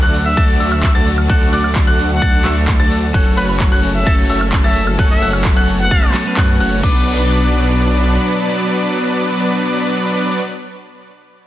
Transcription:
Already playing: D3 F#3 A3 D4 F#4 A4
0.03 D2 A3 D4 F#4 D5 F#5 F#6, closed hi-hat, shaker
0.14 open hi-hat, shaker
0.26 E5, closed hi-hat, shaker
0.36 D2 F#3 A3 D4 F#4 A4 D5 A5 A6, kick, closed hi-hat, ride, shaker
0.49 closed hi-hat, shaker
0.60 D2 A3 D4 F#4 D5 E5 E6, open hi-hat, shaker
0.72 E5, closed hi-hat, high woodblock, shaker
0.83 E5, kick, clap, closed hi-hat, ride, shaker
0.95 D2 A3 D4 F#4 D5 A5 A6, closed hi-hat, shaker
1.06 open hi-hat, shaker
1.18 closed hi-hat, high woodblock, shaker
1.28 D2 F#3 A3 D4 F#4 A4 D5 F#5 F#6, kick, closed hi-hat, ride, shaker
1.41 closed hi-hat, shaker
1.53 D2 A3 D4 F#4 D5 F#5 F#6, open hi-hat, shaker
1.64 closed hi-hat, high woodblock, shaker
1.75 kick, clap, closed hi-hat, ride, shaker
1.87 D2 A3 D4 F#4 D5 F#5 F#6, closed hi-hat, shaker
1.99 open hi-hat, shaker
2.10 F#5, closed hi-hat, shaker
2.22 D2 A3 D4 F#4 D5 A5 A6, kick, closed hi-hat, ride, shaker
2.33 closed hi-hat, shaker
2.44 D2 F#3 A3 D4 F#4 A4 D5 E5 E6, clap, open hi-hat, shaker
2.56 closed hi-hat, shaker
2.68 kick, clap, closed hi-hat, ride, shaker
2.80 D2 A3 D4 F#4 D5 A5 A6, closed hi-hat, shaker
2.91 open hi-hat, shaker
3.03 closed hi-hat, shaker
3.13 F#1 F#3 A3 C#4 F#4 A4 C#5 F#5 F#6, kick, closed hi-hat, ride, shaker
3.26 closed hi-hat, shaker
3.37 F#1 A3 C#4 F#4 B4 C#5 F#5 F#6, open hi-hat, shaker
3.49 B4, closed hi-hat, shaker
3.60 kick, clap, closed hi-hat, ride, shaker
3.72 F#1 A3 C#4 F#4 C#5 F#5 F#6, closed hi-hat, shaker
3.83 open hi-hat, shaker
3.95 E5, closed hi-hat, shaker
4.05 F#1 F#3 A3 C#4 F#4 A4 C#5 A5 A6, kick, closed hi-hat, ride, shaker
4.18 closed hi-hat, shaker
4.30 F#1 A3 C#4 F#4 C#5 E5 E6, open hi-hat, shaker
4.41 closed hi-hat, high woodblock, shaker
4.52 kick, clap, closed hi-hat, ride, shaker
4.64 F#1 A3 C#4 F#4 C#5 E5 A5 A6, closed hi-hat, shaker
4.76 open hi-hat, shaker
4.87 closed hi-hat, high woodblock, shaker
4.98 F#1 F#3 A3 B3 C#4 F#4 A4 C#5 F#5 F#6, kick, closed hi-hat, ride, shaker
5.10 E5, closed hi-hat, shaker
5.22 F#1 A3 C#4 F#4 C#5 F#5 F#6, open hi-hat, shaker
5.33 closed hi-hat, high woodblock, shaker
5.45 kick, clap, closed hi-hat, ride, shaker
5.56 F#1 A3 C#4 F#4 C#5 F#5 F#6, closed hi-hat, shaker
5.68 open hi-hat, shaker
5.79 F#5, closed hi-hat, shaker
5.91 F#1 A3 C#4 F#4 C#5 A5 A6, kick, closed hi-hat, ride, shaker
6.03 closed hi-hat, high woodblock, shaker
6.14 F#3 A3 C#4 A4, clap, open hi-hat, shaker
6.25 F#3 A3 C#4 B4, closed hi-hat, shaker
6.37 F#2 A3 C#4 F#4 C#5 F#5 F#6, kick, clap, closed hi-hat, ride, shaker
6.49 closed hi-hat, shaker
6.60 F#1 A3 C#4 F#4 C#5 F#5 F#6, open hi-hat, shaker
6.72 closed hi-hat, shaker
6.82 B1 B2 F#3 B3 D4 B4 D5 D6, kick, crash

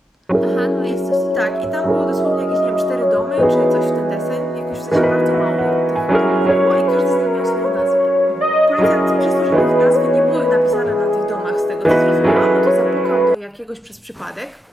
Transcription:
0.29 F#3 C#4 E4
0.33 G#4 A#4
1.11 C#5
1.49 E5
1.84 F#3 C#4 E4
1.88 G#4 A#4
2.25 D#5
3.01 C#5
3.38 E3 B3 D#4 F#4 B4
3.43 G#4
4.91 E3 B3 D#4
4.95 F#4 A#4
5.03 B4
5.34 E5
5.58 F#5
5.95 G#5
6.09 F#3 C#4 E4
6.13 G#4 A#4
6.45 F#3 C#4 E4 C#5
6.49 G#4 C#5
6.87 B4
7.26 A#4
7.64 C#5
8.41 D#5
8.79 F#3 C#4 E4 G#4
8.84 A#4
9.13 D#5
9.18 C#5
9.53 E3 B3 D#4 B4
9.57 F#4 G#4
9.95 C#5
10.34 B4
10.73 G#4
11.85 E3 B3 D#4
11.89 F#4 B4
12.24 F#3 C#4 E4 G#4
12.29 A4 A#4
12.36 B4
12.66 C#5
13.04 B4

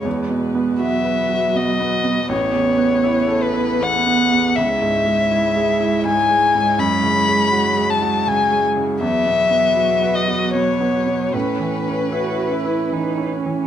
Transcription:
Already playing: G#3
0.05 E2 B3 F#4 B4
0.29 B2
0.55 B3
0.79 F#3 F#4 E5
1.05 B4
1.29 F#4
1.55 B2 D#5
1.80 B3
2.04 B2
2.29 A1 B3 E4 C#5
2.53 E2
2.78 B3
3.04 E4
3.28 A4
3.42 B4
3.54 E4
3.80 E2 F#5
4.06 B3
4.32 E2
4.56 C#2 G#3 E4 C#5 E5
4.82 G#2
5.06 G#3
5.31 E4
5.56 G#4
5.80 E4
6.05 G#2 G#5
6.30 G#3
6.55 G#2
6.78 F#2 G#3 B5
7.03 C#3
7.28 G#3
7.52 F#4
7.77 G#4
7.90 A5
8.02 F#4
8.27 C#3 G#5
8.51 G#3
8.77 C#3
9.01 E2 F#3 B3 F#4 B4 E5
9.26 B2
9.50 B3
9.77 F#4
10.02 B4
10.15 D#5
10.28 F#4
10.54 B2 C#5
10.81 B3
11.06 B2
11.32 A2 E3 C#4 B4
11.59 E3
11.87 C#4
12.12 E4 F#4
12.39 B4
12.52 E4
12.65 E4
12.92 E3 D#4
13.18 C#4
13.34 C#4
13.46 E3

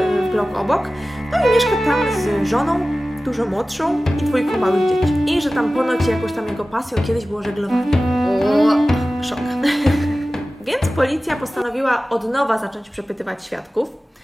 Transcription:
Already playing: D2 F#4
0.20 D2
1.43 B4
1.66 A4
1.92 B4
2.02 A4
2.16 F#4
2.26 E4
2.37 D4
3.83 D4
4.06 D4, frame drum
4.30 frame drum
4.49 A4
4.54 F#4, frame drum
4.91 frame drum
5.02 D4, frame drum
5.39 frame drum
5.51 D4, frame drum
5.75 E4
6.00 frame drum
6.25 frame drum
6.48 frame drum
6.85 frame drum
6.97 frame drum
7.33 frame drum
7.45 frame drum
7.69 B3
7.85 D4
7.93 B3, frame drum
8.18 frame drum
8.41 D4, frame drum
8.77 frame drum
8.88 B3, frame drum
9.25 frame drum
9.37 B3, frame drum
9.61 D4
9.86 frame drum
10.10 frame drum
10.34 frame drum
10.70 frame drum
10.82 frame drum
11.18 frame drum
11.30 frame drum
11.54 F#4

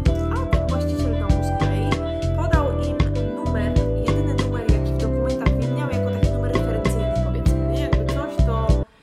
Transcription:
0.05 E1 G3 D4 E4 G4 B4 E5, kick, closed hi-hat
0.36 closed hi-hat
0.53 E1 D5, kick, cross-stick
0.67 E2 G3 D4 E4 B4 D5, closed hi-hat
0.98 E1 E5, closed hi-hat
1.13 D4 E4 B4
1.29 F1 D4 E4 G4 B4 D5 G5, kick, closed hi-hat
1.60 G1 G3 D4 E4 G4 B4, cross-stick, closed hi-hat
1.91 E1 E5, cross-stick, closed hi-hat
2.06 D4 E4 B4
2.22 F1, closed hi-hat
2.52 E1 G3 D4 E4 G4 B4 D5, kick, closed hi-hat
2.83 closed hi-hat
2.99 G1 D5, kick, cross-stick
3.14 G3 D4 E4 B4, closed hi-hat
3.45 E1 E5, closed hi-hat
3.60 D4 E4 B4
3.75 A1 D4 E4 G4 B4 D5, kick, closed hi-hat
4.06 G1 G3 D4 E4 G4 B4, cross-stick, closed hi-hat
4.38 cross-stick, closed hi-hat
4.52 D4 E4 B4
4.67 C2 C3 E3 G3 C4 D4 E4 G4 C5, kick, closed hi-hat
5.00 C5, closed hi-hat
5.30 closed hi-hat
5.46 C2 D5, kick, cross-stick
5.60 C3 G3 C4 E4 B4, closed hi-hat
5.92 G2 E5, closed hi-hat
6.07 G3 C4 E4 B4
6.22 G1 D4 E4 G4 B4 D5 E5, kick, closed hi-hat
6.53 A1 G3 C4 D4 E4 G4 B4 C5, cross-stick, closed hi-hat
6.85 B1, cross-stick, closed hi-hat
6.99 G3 C4 E4 B4
7.16 B1, closed hi-hat
7.45 C2 G3 C4 D4 E4 G4 C5, kick, closed hi-hat
7.76 closed hi-hat
7.92 C2 D5, kick, cross-stick
8.06 G3 C4 E4 B4, cross-stick, closed hi-hat
8.38 C2 E5, kick, closed hi-hat
8.53 G3 C4 E4 B4
8.68 B1 D4 E4 G4 B4 D5, kick, closed hi-hat

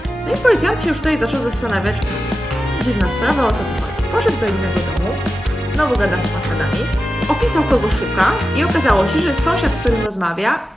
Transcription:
Already playing: D#5
0.02 A#1 A#2 G#3 A#3 D#4 F4 G#4 A#4 F5, kick, closed hi-hat
0.34 snare, closed hi-hat
0.53 G#1 G#3 A#3 D#4 F4 A#4, closed hi-hat
0.83 snare, closed hi-hat
1.02 A#1 A#2 F3 G#3 A#3 D4 F4 G#4 D5 F5 G#5, kick, closed hi-hat
1.33 snare, closed hi-hat
1.52 F2 A#3 D4 F4 G#4, kick, snare
1.69 mid tom
1.81 A1 G4
1.86 floor tom
2.01 A#1 A#2 C4 D4 G4 G#4 A#4 C5 D5 G5, kick, crash, tambourine
2.31 snare, ride, tambourine
2.50 C2 C4 D4 F4 G4 G#4 A#4 C5, clap, ride, tambourine
2.80 A#1, snare, ride, tambourine
3.00 C#2 C#3 B3 C#4 F4 G#4 B4 C#5 F5, kick, ride, tambourine
3.30 snare, ride, tambourine
3.48 F1 B3 C#4 F4 G4 G#4 B4, kick, clap, ride, tambourine
3.78 kick, snare, ride, tambourine
3.96 F#1 C#4 F4 F#4 G#4 A#4 C#5 A#5, kick, ride, tambourine
4.28 snare, ride, tambourine
4.46 F1 C#4 F4 F#4 G#4 A#4 C#5, clap, ride, tambourine
4.76 snare, ride, tambourine
4.95 F#1 A#3 C#4 F4 F#4 G#4 C#5, kick, ride, tambourine
5.25 snare, ride, tambourine
5.45 G1 C#4 F4 F#4 G#4 A#4, kick, clap, ride, tambourine
5.74 F#4, kick, snare, ride, tambourine
5.95 G#1 G#2 C4 D4 G4 G#4 A#4 D5 G5 C6, kick, ride, tambourine
6.24 snare, ride, tambourine
6.44 G1 C4 D4 G4 G#4 A#4, clap, ride, tambourine
6.73 A#1, snare, ride, tambourine
6.93 C4 D4 D#4 G4 G#4 A#4 C5, kick, ride, tambourine
7.22 snare, ride, tambourine
7.42 C2 C4 D4 G4 G#4 A#4, kick, clap, ride, tambourine
7.71 D2 G#4, kick, snare, ride, tambourine
7.91 A#1 A#2 A#3 D#4 F4 G#4 A#4 D#5 F5 G#5, kick, ride, tambourine
8.21 snare, ride, tambourine
8.40 F2 A#3 D#4 F4 G#4 A#4, clap, ride, tambourine
8.69 C5, snare, ride, tambourine
8.89 D#2 A#3 D#4 F4 G#4 A#4, kick, ride, tambourine
9.18 snare, ride, tambourine
9.37 A1 A#3 D#4 F4 G#4 A#4, kick, clap, ride, tambourine
9.66 G4, kick, snare, ride, tambourine
9.87 A#1 A#2 C4 D4 F4 G#4 A#4 D5 C6, kick, ride, tambourine

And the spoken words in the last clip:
No i policjant się już tutaj zaczął zastanawiać, hmm, dziwna sprawa, o co tu chodzi. Poszedł do innego domu, znowu gada z sąsiadami, opisał kogo szuka i okazało się, że sąsiad, z którym rozmawia,